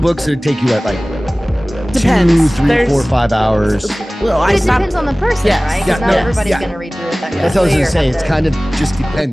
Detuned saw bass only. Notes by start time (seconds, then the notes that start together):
1.89 G#1
2.49 F#1
3.00 B1
5.11 F#1
5.71 E1
6.22 A#1
8.33 F#1
8.93 E1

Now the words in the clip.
books that take you at like Depends. two, three, There's- four, five hours. Well, I it stopped. depends on the person, Yes. right? Yeah, Because not no, everybody's yeah. going to read through it that Yeah. That's what I was gonna say. It's kind of just depends.